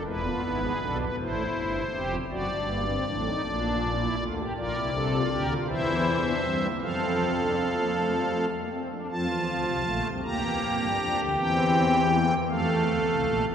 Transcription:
0.05 E1 E2 G#3 E4 B4
0.24 B3 F4
0.43 G#1 G#2 E4
0.63 G#4
0.82 B1 B2 D4 A4
1.00 B4
1.19 A1 A2 E4 C5
1.57 G1 G2
1.94 F1 F2 G4
2.31 F#1 F#2 F#4 D5
2.50 G1 G2 D4
2.68 A#3
2.88 C4
3.07 A1 A2 D4
3.26 D#4
3.43 A#1 A#2 D4
4.00 E4
4.19 D2 D3 F4
4.38 G4
4.57 A#1 A#2 F4 A#4 D5
4.74 C2 C3 E4
4.94 D4 A4
5.13 F4
5.31 D2 D3 G4 A#4
5.51 F4
5.68 E2 E3 E4 C5 E5
6.25 D4
6.44 G2 G3 C4
6.62 A#3
6.81 F2 F3 C4 A4 F5
7.39 D4
7.58 C4
7.78 A#3
7.96 A3
8.15 G3
8.34 A3
8.54 A#3
8.72 C4
8.91 D4
9.10 F2 F3 C4 F4 A5
9.28 E2 E3 F3
9.47 D2 D3
9.66 C2 C3
9.84 A#1 A#2 A3
10.03 C2 C3
10.23 D2 D3 A#3 G4 A#5
10.42 E2 E3
10.61 F2 F3
10.80 G2 G3
10.99 F2 F3 D4
11.19 D2 D3
11.38 E2 E3 C4 G5
12.13 A#3
12.49 F2 F3 A3 A4 F5
12.68 E2 E3
12.87 D2 D3
13.08 C2 C3
13.25 A#1 A#2
13.44 A1 A2

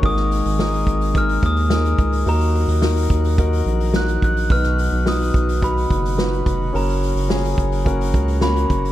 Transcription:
Already playing: A#3
0.02 G#1 G#2 D#3 G#3 D#4 G#4 A#4 D#6, kick, open hi-hat
0.17 snare, open hi-hat
0.31 hi-hat pedal, open hi-hat
0.45 G#1, hi-hat pedal, open hi-hat
0.59 D#4 G#4 A#4 D#6, snare, hi-hat pedal, open hi-hat
0.73 hi-hat pedal, open hi-hat
0.86 G#1, kick, hi-hat pedal, open hi-hat
1.01 hi-hat pedal, open hi-hat
1.14 D#4 G#4 A#4 F6, kick, hi-hat pedal, open hi-hat
1.29 hi-hat pedal, open hi-hat
1.42 D#2 D#6, kick, hi-hat pedal, open hi-hat
1.56 hi-hat pedal, open hi-hat
1.70 D#4 G#4 A#4 D#6, snare, hi-hat pedal, open hi-hat
1.85 hi-hat pedal, open hi-hat
1.98 C#2, kick, hi-hat pedal, open hi-hat
2.12 hi-hat pedal, open hi-hat
2.26 D#2 D#3 F#3 A#3 D#4 F#4 A#4 A#5, hi-hat pedal, open hi-hat
2.40 hi-hat pedal, open hi-hat
2.54 hi-hat pedal, open hi-hat
2.68 D#2, hi-hat pedal, open hi-hat
2.82 D#4 F#4 A#4, snare, hi-hat pedal, open hi-hat
2.96 hi-hat pedal, open hi-hat
3.10 D#2, kick, hi-hat pedal, open hi-hat
3.24 hi-hat pedal, open hi-hat
3.37 D#4 F#4 A#4, kick, hi-hat pedal, open hi-hat
3.52 hi-hat pedal, open hi-hat
3.66 A#1, hi-hat pedal, open hi-hat
3.80 hi-hat pedal, open hi-hat
3.94 D#4 F#4 A#4 F#6, snare, hi-hat pedal, open hi-hat
4.08 hi-hat pedal, open hi-hat
4.22 A#1 F#6, kick, hi-hat pedal, open hi-hat
4.36 hi-hat pedal, open hi-hat
4.50 B1 B2 B3 D#4 F#4 B4 F6, kick, hi-hat pedal, open hi-hat
4.63 snare, hi-hat pedal
4.78 hi-hat pedal, open hi-hat
4.92 B1, open hi-hat
5.05 D#4 F#4 B4 D#6, snare, hi-hat pedal, open hi-hat
5.20 hi-hat pedal, open hi-hat
5.34 B1, kick, hi-hat pedal, open hi-hat
5.48 hi-hat pedal, open hi-hat
5.62 D#4 F#4 B4 B5, kick, hi-hat pedal, open hi-hat
5.77 hi-hat pedal, open hi-hat
5.90 F#1, kick, hi-hat pedal, open hi-hat
6.05 hi-hat pedal, open hi-hat
6.17 D#4 F#4 B4, snare, hi-hat pedal, open hi-hat
6.33 hi-hat pedal
6.46 F1, kick, hi-hat pedal, open hi-hat
6.61 open hi-hat
6.73 F#1 C#3 F#3 A#3 C#4 F#4 A#4 A#5, hi-hat pedal, open hi-hat
6.89 hi-hat pedal, open hi-hat
7.03 hi-hat pedal, open hi-hat
7.15 F#1, hi-hat pedal, open hi-hat
7.29 C#4 F#4 G#4, snare, hi-hat pedal, open hi-hat
7.44 hi-hat pedal, open hi-hat
7.58 F#1, kick, hi-hat pedal, open hi-hat
7.72 hi-hat pedal, open hi-hat
7.85 C#4 F#4 A#4, kick, hi-hat pedal, open hi-hat
8.01 hi-hat pedal, open hi-hat
8.14 C#2, kick, hi-hat pedal, open hi-hat
8.28 hi-hat pedal, open hi-hat
8.41 A#3 C#4 F#4 B5, snare, hi-hat pedal, open hi-hat
8.56 hi-hat pedal, open hi-hat
8.70 F#1, kick, hi-hat pedal, open hi-hat
8.84 hi-hat pedal, open hi-hat

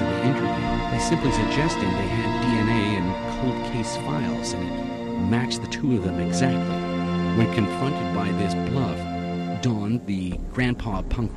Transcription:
Already playing: A#2 F3 A#3 D4 A#4 D5 F5 A#5
0.00 F4
0.39 F3 A#3 D4 F4 F5 A#5
0.80 A#3
1.21 D4 E4 A#4 E5
1.65 F3 C4
2.07 A#2 A#3 E4 E5
2.54 D4
2.99 A#3 D4 A#4 D5 F5 A#5
3.47 A#3 F4
3.95 F3 A#3
4.44 C4 F4
4.93 A#3 A#4
5.45 A#3 F4
5.96 F2 A3 C4 F4 A4 C5 F5
6.04 F3
6.11 C4
6.18 F4
6.26 A4
6.32 F5

